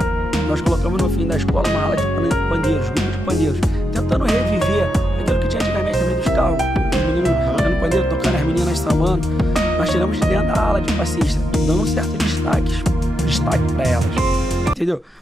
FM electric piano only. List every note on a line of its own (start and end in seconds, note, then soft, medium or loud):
0.00 1.01 D#3 medium
0.00 0.95 A#3 medium
0.00 0.95 D#4 medium
0.00 0.96 F4 medium
0.00 0.96 A#4 medium
0.98 3.25 G#3 medium
0.98 3.26 C#4 medium
0.98 3.26 F#4 medium
0.98 3.27 G#4 medium
3.29 5.89 C3 medium
3.29 5.89 D#4 medium
3.29 5.90 F4 medium
3.29 5.90 G#4 medium
6.25 7.21 C3 medium
6.25 8.86 C4 medium
6.25 8.86 E4 medium
6.25 8.87 G4 medium
6.25 8.87 A#4 medium
8.89 9.85 D#3 medium
8.89 11.50 A#3 medium
8.89 11.50 D#4 medium
8.89 11.50 F4 medium
8.89 11.51 A#4 medium
11.53 12.49 D#3 medium
11.53 14.13 A#3 medium
11.53 14.14 D#4 medium
11.53 14.14 F4 medium
11.53 14.14 A#4 medium
14.17 14.73 C4 medium
14.17 14.73 F4 medium
14.17 14.73 G#4 medium
14.17 14.73 C5 medium